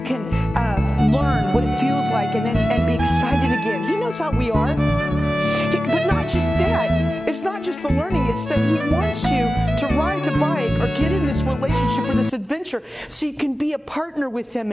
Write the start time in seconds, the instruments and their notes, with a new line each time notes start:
Already playing: clean electric guitar A3 E4
0.10 clean electric guitar E3
0.32 fingered electric bass A1, clean electric guitar A4
0.54 fingered electric bass B1, clean electric guitar E4
0.77 fingered electric bass C#2, clean electric guitar A4
0.98 fingered electric bass D2, clean electric guitar D3, erhu F#5
1.10 erhu E5
1.21 fingered electric bass D2, clean electric guitar A3, erhu F#5
1.32 fingered electric bass A1
1.43 clean electric guitar F#3
1.54 fingered electric bass D2
1.66 clean electric guitar A3, erhu F#5
1.88 clean electric guitar A2
2.11 clean electric guitar D4
2.33 clean electric guitar A3
2.54 fingered electric bass A1, clean electric guitar F#4, erhu E5
2.77 fingered electric bass E2, clean electric guitar E3
2.99 fingered electric bass E2, clean electric guitar E4, erhu G#5
3.10 fingered electric bass E2
3.20 clean electric guitar A3
3.32 fingered electric bass E2
3.43 clean electric guitar E4, erhu A5
3.65 clean electric guitar E3
3.88 clean electric guitar A4
4.10 clean electric guitar E4
4.32 fingered electric bass A1, clean electric guitar A4
4.54 fingered electric bass D2, clean electric guitar D3, erhu B4
4.66 erhu C#5
4.77 fingered electric bass D2, clean electric guitar A3, erhu D5
4.88 fingered electric bass A1
5.00 clean electric guitar F#3
5.11 fingered electric bass D2
5.21 clean electric guitar A3, erhu D5
5.44 clean electric guitar A2
5.66 clean electric guitar D4
5.88 clean electric guitar A3, erhu E5
6.11 fingered electric bass D#2, clean electric guitar F#4, erhu D5
6.22 erhu E5
6.33 fingered electric bass E2, clean electric guitar E3 A3 E4 A4
6.55 fingered electric bass E2, clean electric guitar E4
6.67 fingered electric bass E2
6.78 clean electric guitar A3
6.90 fingered electric bass E2
7.00 clean electric guitar E4
7.21 muted clean electric guitar stroke
7.45 muted clean electric guitar stroke
7.55 clean electric guitar A4
7.66 clean electric guitar C#4
7.78 clean electric guitar E4
7.89 fingered electric bass E2, clean electric guitar A4
8.10 fingered electric bass A1, clean electric guitar A2 A4, erhu B4
8.46 erhu C#5
8.55 fingered electric bass A2, clean electric guitar E3 B3
8.80 erhu D5
8.91 fingered electric bass E2
9.01 clean electric guitar A4, erhu E5
9.22 fingered electric bass A1, clean electric guitar A2 B3, erhu F#5
9.45 clean electric guitar E4
9.57 fingered electric bass A1
9.67 clean electric guitar B3, erhu E5
9.89 fingered electric bass D2, clean electric guitar D3 F#4, erhu D5
10.23 erhu C#5
10.33 fingered electric bass D3, clean electric guitar F#3 A3
10.57 erhu C#5
10.69 fingered electric bass A1
10.80 clean electric guitar F#4
11.01 fingered electric bass D2, clean electric guitar A2 A3
11.24 clean electric guitar D4
11.35 fingered electric bass D2
11.46 clean electric guitar A3
11.68 fingered electric bass A1, clean electric guitar A2 E3 B3 E4 A4, erhu B4
12.04 erhu C#5
12.13 fingered electric bass A2, clean electric guitar E3 A3
12.25 clean electric guitar B3